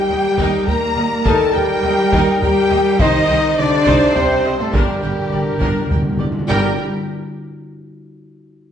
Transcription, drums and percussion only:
0.38 taiko
0.68 taiko low
1.26 taiko
2.13 taiko
2.42 taiko low
3.00 taiko
3.87 taiko
4.16 taiko low
4.74 taiko
5.61 taiko
5.91 taiko low

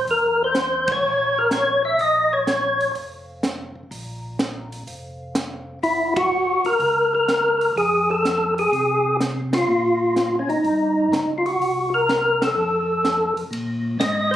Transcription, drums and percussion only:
0.07 open hi-hat
0.55 snare, closed hi-hat
0.88 kick, ride
1.51 snare, closed hi-hat
1.99 open hi-hat
2.47 snare, closed hi-hat
2.81 open hi-hat
2.95 open hi-hat
3.43 snare, closed hi-hat
3.92 open hi-hat
4.39 snare, closed hi-hat
4.72 open hi-hat
4.87 open hi-hat
5.35 snare, closed hi-hat
5.83 open hi-hat
6.16 kick, ride
6.65 open hi-hat
6.80 open hi-hat
7.28 snare, closed hi-hat
7.61 open hi-hat
7.77 open hi-hat
8.25 snare, closed hi-hat
8.58 open hi-hat
8.73 open hi-hat
9.20 snare, closed hi-hat
9.53 snare, ride
10.16 snare, closed hi-hat
10.50 open hi-hat
10.64 open hi-hat
11.13 snare, closed hi-hat
11.46 open hi-hat
11.62 open hi-hat
12.09 snare, closed hi-hat
12.42 snare, ride
13.05 snare, closed hi-hat
13.37 open hi-hat
13.53 ride
14.00 snare, hi-hat pedal, ride

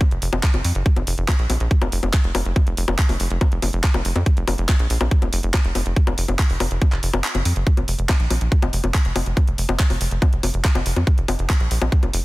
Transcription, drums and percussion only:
0.01 kick, closed hi-hat, high bongo
0.11 closed hi-hat
0.22 open hi-hat
0.33 closed hi-hat, high bongo
0.43 kick, clap, closed hi-hat
0.54 closed hi-hat, high bongo
0.65 open hi-hat
0.75 closed hi-hat
0.86 kick, closed hi-hat
0.96 closed hi-hat, high bongo
1.07 open hi-hat
1.18 closed hi-hat
1.28 kick, clap, closed hi-hat, high bongo
1.39 closed hi-hat
1.50 open hi-hat, high bongo
1.60 closed hi-hat
1.71 kick, closed hi-hat
1.82 closed hi-hat, high bongo
1.92 open hi-hat
2.03 closed hi-hat, high bongo
2.13 kick, clap, closed hi-hat
2.24 closed hi-hat
2.35 open hi-hat, high bongo
2.45 closed hi-hat
2.56 kick, closed hi-hat, high bongo
2.67 closed hi-hat
2.77 open hi-hat
2.88 high bongo
2.99 kick, clap, closed hi-hat
3.09 open hi-hat, high bongo
3.20 open hi-hat
3.30 closed hi-hat
3.41 kick, closed hi-hat, high bongo
3.52 closed hi-hat
3.62 open hi-hat, high bongo
3.73 closed hi-hat
3.84 kick, clap, closed hi-hat
3.94 closed hi-hat, high bongo
4.05 open hi-hat
4.16 closed hi-hat, high bongo
4.26 kick, closed hi-hat
4.37 closed hi-hat
4.48 open hi-hat, high bongo
4.58 closed hi-hat
4.69 kick, clap, closed hi-hat, high bongo
4.79 closed hi-hat
4.90 open hi-hat
5.01 closed hi-hat, high bongo
5.11 kick, closed hi-hat
5.22 closed hi-hat, high bongo
5.33 open hi-hat
5.43 closed hi-hat
5.54 kick, clap, closed hi-hat, high bongo
5.65 closed hi-hat
5.75 open hi-hat, high bongo
5.86 closed hi-hat
5.96 kick, closed hi-hat
6.07 closed hi-hat, high bongo
6.18 open hi-hat
6.28 closed hi-hat, high bongo
6.39 kick, clap, closed hi-hat
6.50 open hi-hat
6.60 open hi-hat, high bongo
6.71 closed hi-hat
6.82 kick, closed hi-hat, high bongo
6.92 clap, closed hi-hat
7.03 open hi-hat
7.13 closed hi-hat, high bongo
7.24 clap, closed hi-hat
7.35 closed hi-hat, high bongo
7.45 open hi-hat
7.56 closed hi-hat
7.67 kick, closed hi-hat
7.77 closed hi-hat, high bongo
7.88 open hi-hat
7.99 closed hi-hat
8.09 kick, clap, closed hi-hat, high bongo
8.20 closed hi-hat
8.30 open hi-hat, high bongo
8.41 closed hi-hat
8.52 kick, closed hi-hat
8.62 closed hi-hat, high bongo
8.73 open hi-hat
8.84 closed hi-hat, high bongo
8.94 kick, clap, closed hi-hat
9.05 closed hi-hat
9.16 open hi-hat, high bongo
9.26 closed hi-hat
9.37 kick, closed hi-hat, high bongo
9.48 closed hi-hat
9.58 open hi-hat
9.69 closed hi-hat, high bongo
9.79 kick, clap, closed hi-hat
9.90 open hi-hat, high bongo
10.01 open hi-hat
10.11 closed hi-hat
10.22 kick, closed hi-hat, high bongo
10.33 closed hi-hat
10.43 open hi-hat, high bongo
10.54 closed hi-hat
10.65 kick, clap, closed hi-hat
10.75 closed hi-hat, high bongo
10.86 open hi-hat
10.96 closed hi-hat, high bongo
11.07 kick, closed hi-hat
11.18 closed hi-hat
11.28 open hi-hat, high bongo
11.39 closed hi-hat
11.50 kick, clap, closed hi-hat, high bongo
11.60 closed hi-hat
11.71 open hi-hat
11.82 closed hi-hat, high bongo
11.92 kick, closed hi-hat
12.03 closed hi-hat, high bongo
12.13 open hi-hat

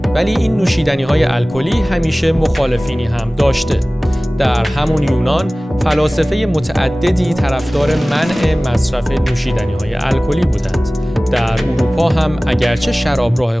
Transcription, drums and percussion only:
0.04 kick
0.35 kick
0.67 kick
1.09 kick
1.72 kick, closed hi-hat
2.03 closed hi-hat
2.14 closed hi-hat
2.45 kick, closed hi-hat
2.56 clap, closed hi-hat
2.87 closed hi-hat
3.19 closed hi-hat
3.40 kick, closed hi-hat
3.71 kick, closed hi-hat
3.82 closed hi-hat
4.03 kick
4.13 closed hi-hat
4.24 closed hi-hat
4.45 kick
4.55 closed hi-hat
4.66 clap
4.87 closed hi-hat
4.97 closed hi-hat
5.08 kick, closed hi-hat
5.39 closed hi-hat
5.50 closed hi-hat
5.81 kick, closed hi-hat
5.91 clap, closed hi-hat
6.23 closed hi-hat
6.54 closed hi-hat
6.75 kick, closed hi-hat
7.07 kick, closed hi-hat
7.17 closed hi-hat
7.24 closed hi-hat
7.31 closed hi-hat
7.38 kick
7.49 closed hi-hat
7.59 snare, closed hi-hat
7.66 snare
7.73 snare
7.80 snare
7.87 snare, closed hi-hat
7.94 snare
8.01 snare
8.08 snare
8.15 snare
8.22 snare, closed hi-hat, open hi-hat
8.28 snare, closed hi-hat
8.33 snare, closed hi-hat
8.38 closed hi-hat
8.43 kick, closed hi-hat
8.64 closed hi-hat
8.75 kick
8.85 closed hi-hat
9.06 cross-stick, closed hi-hat
9.17 kick
9.27 clap
9.59 closed hi-hat
9.80 closed hi-hat
10.01 closed hi-hat
10.11 kick, closed hi-hat
10.32 closed hi-hat
10.42 kick
10.53 closed hi-hat
10.58 closed hi-hat
10.63 closed hi-hat
10.69 closed hi-hat
10.74 kick, cross-stick, closed hi-hat
10.95 closed hi-hat
11.16 kick
11.26 closed hi-hat
11.37 clap
11.47 closed hi-hat
11.58 clap, closed hi-hat
11.79 kick, closed hi-hat
12.00 closed hi-hat
12.10 kick
12.21 closed hi-hat
12.42 cross-stick, closed hi-hat
12.52 kick
12.63 clap
12.94 closed hi-hat
13.15 closed hi-hat
13.36 closed hi-hat

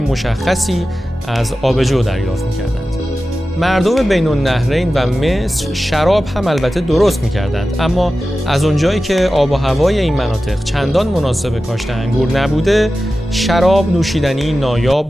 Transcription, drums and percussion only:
0.06 kick, closed hi-hat
0.55 closed hi-hat
0.70 closed hi-hat
1.21 closed hi-hat
1.36 finger snap, kick, closed hi-hat
1.85 closed hi-hat, mid tom
2.02 closed hi-hat
2.51 closed hi-hat
2.67 kick, closed hi-hat
3.16 closed hi-hat
3.32 closed hi-hat
3.82 closed hi-hat
3.97 finger snap, kick, closed hi-hat
4.46 closed hi-hat, mid tom
4.63 closed hi-hat
5.12 closed hi-hat
5.28 kick, closed hi-hat
5.78 closed hi-hat
5.93 closed hi-hat
6.43 closed hi-hat
6.58 finger snap, kick, closed hi-hat
7.08 closed hi-hat, mid tom
7.23 closed hi-hat
7.73 closed hi-hat
7.88 kick, closed hi-hat
8.38 closed hi-hat
8.54 closed hi-hat
9.04 closed hi-hat
9.18 finger snap, kick, closed hi-hat
9.35 mid tom
9.68 closed hi-hat, mid tom
9.83 closed hi-hat
10.33 closed hi-hat
10.48 kick, closed hi-hat
10.99 closed hi-hat
11.15 closed hi-hat
11.64 closed hi-hat
11.80 finger snap, kick, closed hi-hat
12.29 closed hi-hat, mid tom
12.46 closed hi-hat
12.95 closed hi-hat
13.11 kick, closed hi-hat
13.60 closed hi-hat
13.75 closed hi-hat
14.26 closed hi-hat
14.41 finger snap, kick, closed hi-hat

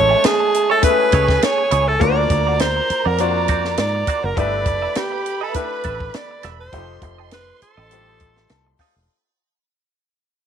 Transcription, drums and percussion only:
0.24 snare, closed hi-hat
0.54 closed hi-hat
0.83 kick, closed hi-hat
1.12 kick, closed hi-hat
1.28 kick, snare
1.42 snare, closed hi-hat
1.71 closed hi-hat
2.01 kick, closed hi-hat
2.30 kick, closed hi-hat
2.59 snare, closed hi-hat
2.90 closed hi-hat
3.18 closed hi-hat
3.48 kick, closed hi-hat
3.65 snare
3.77 snare, closed hi-hat
4.07 kick, closed hi-hat
4.37 kick, closed hi-hat
4.66 kick, closed hi-hat
4.95 snare, closed hi-hat
5.26 closed hi-hat
5.54 kick, closed hi-hat
5.83 kick, closed hi-hat
6.00 kick
6.14 snare, closed hi-hat
6.43 snare, closed hi-hat
6.73 kick, closed hi-hat
7.02 kick, closed hi-hat
7.31 snare, closed hi-hat
7.62 closed hi-hat
7.91 closed hi-hat
8.20 kick, closed hi-hat
8.37 snare
8.49 snare, closed hi-hat
8.79 kick, snare, open hi-hat

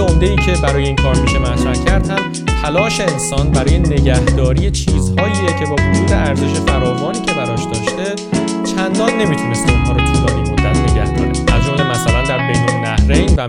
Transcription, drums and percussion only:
0.08 kick, open hi-hat, shaker
0.26 shaker
0.37 high conga
0.55 open hi-hat, shaker
0.68 cross-stick, open hi-hat, shaker
0.85 shaker
0.98 kick, open hi-hat
1.14 open hi-hat, high conga, shaker
1.27 kick, open hi-hat, shaker
1.45 shaker
1.57 open hi-hat
1.74 open hi-hat, shaker
1.87 cross-stick, open hi-hat, shaker
2.04 high conga, shaker
2.18 open hi-hat
2.34 open hi-hat, shaker
2.48 kick, open hi-hat, shaker
2.65 shaker
2.78 high conga
2.94 open hi-hat, shaker
3.08 cross-stick, open hi-hat, shaker
3.25 shaker
3.38 kick, open hi-hat
3.54 open hi-hat, high conga, shaker
3.68 kick, open hi-hat, shaker
3.84 cross-stick, shaker
3.97 open hi-hat
4.14 open hi-hat, shaker
4.27 cross-stick, open hi-hat, shaker
4.44 high conga, shaker
4.57 kick, open hi-hat
4.74 open hi-hat, shaker
4.88 kick, open hi-hat, shaker
5.05 shaker
5.17 high conga
5.34 open hi-hat, shaker
5.48 cross-stick, open hi-hat, shaker
5.65 shaker
5.78 kick, open hi-hat
5.94 open hi-hat, high conga, shaker
6.08 kick, open hi-hat, shaker
6.25 shaker
6.38 open hi-hat
6.54 open hi-hat, shaker
6.68 cross-stick, open hi-hat, shaker
6.85 high conga, shaker
6.98 open hi-hat
7.14 open hi-hat, shaker
7.27 open hi-hat, shaker
7.45 shaker
7.57 open hi-hat, high conga
7.74 open hi-hat, low conga, shaker
7.87 cross-stick, open hi-hat, shaker
8.05 shaker
8.17 open hi-hat
8.34 open hi-hat, high conga, shaker
8.48 open hi-hat, shaker
8.64 cross-stick, shaker
8.78 open hi-hat
8.95 open hi-hat, shaker
9.08 cross-stick, open hi-hat, shaker
9.24 high conga, shaker
9.38 open hi-hat
9.54 open hi-hat, shaker
9.68 kick, open hi-hat, shaker
9.85 shaker
10.14 open hi-hat, high conga, low conga, shaker
10.28 cross-stick, open hi-hat, shaker
10.45 shaker
10.58 open hi-hat
10.74 open hi-hat, shaker
10.88 kick, open hi-hat, shaker
11.04 high conga, shaker
11.18 open hi-hat
11.34 open hi-hat, shaker
11.48 cross-stick, open hi-hat, shaker
11.65 shaker
11.78 open hi-hat, high conga
11.94 open hi-hat, shaker
12.08 kick, open hi-hat, shaker
12.25 shaker
12.54 open hi-hat, high conga, low conga, shaker
12.68 cross-stick, open hi-hat, shaker
12.85 shaker
12.98 open hi-hat
13.14 open hi-hat, shaker
13.28 kick, open hi-hat, shaker

